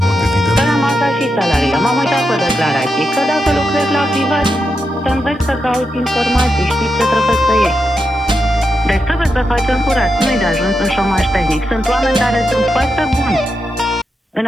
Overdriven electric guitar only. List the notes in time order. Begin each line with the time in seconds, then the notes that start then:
Already playing: A#4
1.41 G4
1.74 A#4
2.07 F4
2.39 G4
2.87 G4
6.06 G4
6.71 A#4
7.02 C5
7.66 F5
7.98 G5
8.31 F5
8.63 G5
9.58 G5
9.93 F5
10.27 D5
10.91 G5
11.21 G5
11.86 F5
12.03 C5
12.18 F5
12.35 F5
12.51 C5
12.68 F5
12.83 G5
13.79 A#4